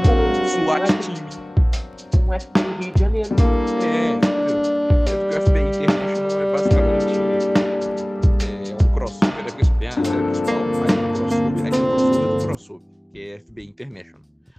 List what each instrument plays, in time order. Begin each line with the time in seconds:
Already playing: upright piano F#3, tenor saxophone F#4
0.01 upright piano C4 D4, kick, closed hi-hat, shaker
0.08 upright piano G#4 F5
0.18 upright piano A#4
0.34 shaker
0.47 shaker
0.89 snare, closed hi-hat, shaker
1.15 shaker
1.31 shaker
1.57 kick
1.73 closed hi-hat, shaker
1.98 shaker
2.12 kick, shaker
2.40 shaker
2.55 snare, closed hi-hat, shaker
2.82 shaker
2.95 kick, shaker
3.24 shaker
3.31 upright piano G3 A3
3.38 tenor saxophone A#3, upright piano A#3 D4 E4, kick, closed hi-hat, shaker
3.44 upright piano A4
3.67 shaker
3.80 shaker
4.23 tenor saxophone D4, snare, closed hi-hat, shaker
4.48 shaker
4.64 shaker
4.90 kick
5.07 tenor saxophone G3, closed hi-hat, shaker
5.31 shaker
5.45 kick, shaker
5.73 shaker
5.88 snare, closed hi-hat, shaker
6.15 shaker
6.29 shaker
6.57 shaker
6.65 upright piano G3 A#3
6.71 upright piano D4, kick, closed hi-hat, shaker
6.76 upright piano E4 G#4
6.86 upright piano A4
7.00 shaker
7.13 shaker
7.40 shaker
7.56 snare, closed hi-hat, shaker
7.81 shaker
7.97 shaker
8.23 kick, shaker
8.40 closed hi-hat, shaker
8.65 shaker
8.79 kick, shaker
9.06 shaker
9.22 snare, closed hi-hat, shaker
9.48 shaker
9.62 kick, shaker
9.91 shaker
9.97 upright piano G2 F3
10.02 analog synth pad G2 D3 A#3 C4 F4 A4, upright piano A3 C4, closed hi-hat, shaker
10.08 upright piano A#3 D4 A4
10.34 shaker
10.45 shaker
10.47 tenor saxophone A#3, shaker
10.74 shaker
10.87 snare, closed hi-hat, shaker
10.89 shaker
11.15 shaker
11.30 tenor saxophone A#3, shaker
11.57 shaker
11.72 tenor saxophone C4, closed hi-hat, shaker
11.73 shaker
11.98 shaker
12.13 shaker
12.39 shaker